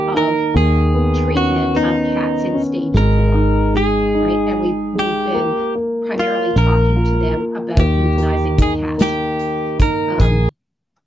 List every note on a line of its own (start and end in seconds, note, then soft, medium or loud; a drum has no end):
0.00 0.51 D#2 medium
0.00 0.51 D#3 soft
0.00 0.57 A#3 soft
0.00 0.13 D#4 soft
0.00 0.12 G4 medium
0.14 0.54 D#4 soft
0.14 0.56 A#4 medium
0.54 2.91 D#2 medium
0.54 2.90 D#3 medium
0.54 1.36 G#4 medium
0.95 1.73 B3 soft
1.35 2.53 C#4 soft
1.35 1.77 F#4 medium
1.75 2.91 B3 soft
1.75 2.61 D#4 medium
2.54 2.93 C#4 soft
2.94 5.36 G#1 medium
2.94 3.73 G#3 medium
2.94 3.76 A#4 medium
3.34 4.13 D#4 soft
3.75 4.94 G#3 soft
3.75 4.99 G#4 medium
4.15 5.32 D#4 soft
4.95 5.34 G#3 soft
4.95 5.73 G4 medium
5.34 6.52 A#1 medium
5.34 5.74 A#3 soft
5.75 6.14 A#3 soft
6.16 6.55 A#3 soft
6.16 6.59 F4 medium
6.56 7.33 A#1 medium
6.56 7.35 A#3 soft
6.56 7.44 A#4 medium
6.96 7.75 F4 soft
7.37 7.76 A#3 soft
7.77 10.16 D#2 medium
7.77 10.15 D#3 soft
7.77 8.62 G4 medium
7.77 kick medium
7.77 closed hi-hat medium
8.18 8.96 A#3 soft
8.18 closed hi-hat soft
8.58 9.77 D#4 soft
8.58 kick medium
8.58 closed hi-hat medium
8.62 8.73 G#4 medium
8.98 10.16 A#3 soft
8.98 9.77 G4 medium
8.98 snare medium
8.98 closed hi-hat medium
9.39 closed hi-hat soft
9.79 10.18 D#4 soft
9.79 10.21 A#4 medium
9.79 kick medium
9.79 closed hi-hat medium
10.19 10.49 A#1 medium
10.19 10.49 A#3 medium
10.19 10.49 G#4 medium
10.19 kick medium
10.19 closed hi-hat medium